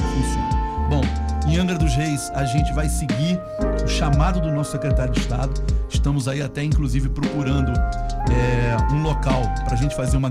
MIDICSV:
0, 0, Header, 1, 5, 480
1, 0, Start_track
1, 0, Tempo, 1034483
1, 1917, Time_signature, 4, 2, 24, 8
1, 4732, End_track
2, 0, Start_track
2, 0, Title_t, "Soft synth lead"
2, 0, Program_c, 0, 80
2, 0, Note_on_c, 0, 81, 117
2, 481, Note_on_c, 0, 79, 100
2, 487, Note_off_c, 0, 81, 0
2, 687, Note_on_c, 0, 76, 74
2, 694, Note_off_c, 0, 79, 0
2, 720, Note_on_c, 0, 77, 120
2, 727, Note_off_c, 0, 76, 0
2, 1437, Note_off_c, 0, 77, 0
2, 1440, Note_on_c, 0, 75, 90
2, 1868, Note_off_c, 0, 75, 0
2, 1886, Note_on_c, 0, 77, 58
2, 1921, Note_on_c, 0, 75, 87
2, 1928, Note_off_c, 0, 77, 0
2, 2639, Note_off_c, 0, 75, 0
2, 3359, Note_on_c, 0, 77, 103
2, 3804, Note_on_c, 0, 80, 83
2, 3811, Note_off_c, 0, 77, 0
2, 3837, Note_on_c, 0, 81, 114
2, 3844, Note_off_c, 0, 80, 0
2, 4317, Note_off_c, 0, 81, 0
2, 4322, Note_on_c, 0, 79, 107
2, 4558, Note_on_c, 0, 75, 116
2, 4565, Note_off_c, 0, 79, 0
2, 4732, Note_off_c, 0, 75, 0
2, 4732, End_track
3, 0, Start_track
3, 0, Title_t, "Felt piano"
3, 0, Program_c, 1, 0
3, 0, Note_on_c, 1, 58, 63
3, 0, Note_on_c, 1, 60, 61
3, 3, Note_on_c, 1, 50, 61
3, 10, Note_on_c, 1, 65, 60
3, 20, Note_on_c, 1, 69, 76
3, 75, Control_c, 1, 64, 127
3, 1652, Note_off_c, 1, 58, 0
3, 1656, Note_off_c, 1, 60, 0
3, 1661, Note_off_c, 1, 50, 0
3, 1664, Note_on_c, 1, 56, 65
3, 1665, Note_off_c, 1, 65, 0
3, 1670, Note_off_c, 1, 69, 0
3, 1673, Note_on_c, 1, 60, 61
3, 1682, Note_on_c, 1, 63, 62
3, 1683, Control_c, 1, 64, 0
3, 1690, Note_on_c, 1, 67, 62
3, 1699, Note_on_c, 1, 69, 59
3, 1718, Note_off_c, 1, 69, 0
3, 1729, Note_on_c, 1, 70, 74
3, 1768, Control_c, 1, 64, 127
3, 3332, Note_off_c, 1, 56, 0
3, 3336, Note_off_c, 1, 60, 0
3, 3341, Note_off_c, 1, 63, 0
3, 3345, Note_off_c, 1, 67, 0
3, 3351, Note_on_c, 1, 56, 49
3, 3356, Note_on_c, 1, 60, 46
3, 3360, Note_on_c, 1, 63, 44
3, 3364, Note_off_c, 1, 70, 0
3, 3364, Note_on_c, 1, 67, 45
3, 3369, Note_on_c, 1, 72, 56
3, 3823, Note_on_c, 1, 55, 68
3, 3825, Note_off_c, 1, 60, 0
3, 3832, Note_on_c, 1, 60, 63
3, 3833, Note_off_c, 1, 63, 0
3, 3834, Note_off_c, 1, 56, 0
3, 3840, Note_on_c, 1, 63, 63
3, 3841, Note_off_c, 1, 67, 0
3, 3843, Note_off_c, 1, 72, 0
3, 3844, Control_c, 1, 64, 0
3, 3849, Note_on_c, 1, 65, 61
3, 3858, Note_on_c, 1, 69, 59
3, 3878, Note_off_c, 1, 69, 0
3, 3889, Note_on_c, 1, 70, 72
3, 3920, Control_c, 1, 64, 127
3, 4732, Note_off_c, 1, 55, 0
3, 4732, Note_off_c, 1, 60, 0
3, 4732, Note_off_c, 1, 63, 0
3, 4732, Note_off_c, 1, 65, 0
3, 4732, Note_off_c, 1, 70, 0
3, 4732, End_track
4, 0, Start_track
4, 0, Title_t, "Sub bass"
4, 0, Program_c, 2, 38
4, 0, Note_on_c, 2, 34, 111
4, 187, Note_off_c, 2, 34, 0
4, 356, Note_on_c, 2, 38, 99
4, 737, Note_off_c, 2, 38, 0
4, 1078, Note_on_c, 2, 34, 48
4, 1126, Note_off_c, 2, 34, 0
4, 1196, Note_on_c, 2, 34, 96
4, 1387, Note_off_c, 2, 34, 0
4, 1675, Note_on_c, 2, 32, 102
4, 2057, Note_off_c, 2, 32, 0
4, 2277, Note_on_c, 2, 31, 95
4, 2658, Note_off_c, 2, 31, 0
4, 3117, Note_on_c, 2, 31, 97
4, 3307, Note_off_c, 2, 31, 0
4, 3478, Note_on_c, 2, 38, 80
4, 3573, Note_off_c, 2, 38, 0
4, 3597, Note_on_c, 2, 27, 96
4, 3837, Note_on_c, 2, 29, 114
4, 3844, Note_off_c, 2, 27, 0
4, 4027, Note_off_c, 2, 29, 0
4, 4196, Note_on_c, 2, 31, 92
4, 4577, Note_off_c, 2, 31, 0
4, 4732, End_track
5, 0, Start_track
5, 0, Title_t, "Drums"
5, 237, Note_on_c, 9, 36, 89
5, 238, Note_on_c, 9, 42, 55
5, 283, Note_off_c, 9, 36, 0
5, 284, Note_off_c, 9, 42, 0
5, 477, Note_on_c, 9, 42, 40
5, 479, Note_on_c, 9, 38, 114
5, 523, Note_off_c, 9, 42, 0
5, 525, Note_off_c, 9, 38, 0
5, 537, Note_on_c, 9, 42, 49
5, 583, Note_off_c, 9, 42, 0
5, 597, Note_on_c, 9, 42, 61
5, 643, Note_off_c, 9, 42, 0
5, 658, Note_on_c, 9, 42, 73
5, 704, Note_off_c, 9, 42, 0
5, 715, Note_on_c, 9, 42, 73
5, 762, Note_off_c, 9, 42, 0
5, 837, Note_on_c, 9, 36, 93
5, 883, Note_off_c, 9, 36, 0
5, 955, Note_on_c, 9, 42, 77
5, 1001, Note_off_c, 9, 42, 0
5, 1196, Note_on_c, 9, 36, 90
5, 1197, Note_on_c, 9, 42, 61
5, 1242, Note_off_c, 9, 36, 0
5, 1243, Note_off_c, 9, 42, 0
5, 1436, Note_on_c, 9, 42, 64
5, 1437, Note_on_c, 9, 38, 127
5, 1482, Note_off_c, 9, 42, 0
5, 1484, Note_off_c, 9, 38, 0
5, 1676, Note_on_c, 9, 42, 35
5, 1723, Note_off_c, 9, 42, 0
5, 1757, Note_on_c, 9, 42, 49
5, 1804, Note_off_c, 9, 42, 0
5, 1837, Note_on_c, 9, 42, 58
5, 1883, Note_off_c, 9, 42, 0
5, 1916, Note_on_c, 9, 42, 74
5, 1917, Note_on_c, 9, 36, 114
5, 1963, Note_off_c, 9, 36, 0
5, 1963, Note_off_c, 9, 42, 0
5, 2158, Note_on_c, 9, 42, 53
5, 2205, Note_off_c, 9, 42, 0
5, 2277, Note_on_c, 9, 36, 95
5, 2323, Note_off_c, 9, 36, 0
5, 2398, Note_on_c, 9, 42, 40
5, 2399, Note_on_c, 9, 38, 110
5, 2444, Note_off_c, 9, 42, 0
5, 2445, Note_off_c, 9, 38, 0
5, 2458, Note_on_c, 9, 42, 50
5, 2505, Note_off_c, 9, 42, 0
5, 2519, Note_on_c, 9, 42, 61
5, 2565, Note_off_c, 9, 42, 0
5, 2578, Note_on_c, 9, 42, 70
5, 2625, Note_off_c, 9, 42, 0
5, 2638, Note_on_c, 9, 36, 96
5, 2638, Note_on_c, 9, 42, 75
5, 2684, Note_off_c, 9, 36, 0
5, 2684, Note_off_c, 9, 42, 0
5, 2757, Note_on_c, 9, 36, 97
5, 2804, Note_off_c, 9, 36, 0
5, 2878, Note_on_c, 9, 42, 83
5, 2924, Note_off_c, 9, 42, 0
5, 3116, Note_on_c, 9, 36, 93
5, 3117, Note_on_c, 9, 42, 63
5, 3162, Note_off_c, 9, 36, 0
5, 3163, Note_off_c, 9, 42, 0
5, 3357, Note_on_c, 9, 42, 65
5, 3359, Note_on_c, 9, 38, 123
5, 3403, Note_off_c, 9, 42, 0
5, 3405, Note_off_c, 9, 38, 0
5, 3596, Note_on_c, 9, 42, 36
5, 3597, Note_on_c, 9, 36, 99
5, 3643, Note_off_c, 9, 36, 0
5, 3643, Note_off_c, 9, 42, 0
5, 3677, Note_on_c, 9, 42, 46
5, 3723, Note_off_c, 9, 42, 0
5, 3756, Note_on_c, 9, 42, 55
5, 3803, Note_off_c, 9, 42, 0
5, 3836, Note_on_c, 9, 36, 109
5, 3836, Note_on_c, 9, 42, 76
5, 3883, Note_off_c, 9, 36, 0
5, 3883, Note_off_c, 9, 42, 0
5, 4076, Note_on_c, 9, 36, 91
5, 4076, Note_on_c, 9, 42, 55
5, 4123, Note_off_c, 9, 36, 0
5, 4123, Note_off_c, 9, 42, 0
5, 4316, Note_on_c, 9, 42, 43
5, 4317, Note_on_c, 9, 38, 112
5, 4362, Note_off_c, 9, 42, 0
5, 4363, Note_off_c, 9, 38, 0
5, 4377, Note_on_c, 9, 42, 53
5, 4423, Note_off_c, 9, 42, 0
5, 4437, Note_on_c, 9, 42, 59
5, 4484, Note_off_c, 9, 42, 0
5, 4495, Note_on_c, 9, 42, 70
5, 4542, Note_off_c, 9, 42, 0
5, 4555, Note_on_c, 9, 42, 74
5, 4602, Note_off_c, 9, 42, 0
5, 4676, Note_on_c, 9, 36, 91
5, 4722, Note_off_c, 9, 36, 0
5, 4732, End_track
0, 0, End_of_file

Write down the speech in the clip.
que funciona. Bom, em Angra dos Reis, a gente vai seguir o chamado do nosso secretário de Estado. Estamos aí até, inclusive, procurando é, um local para a gente fazer uma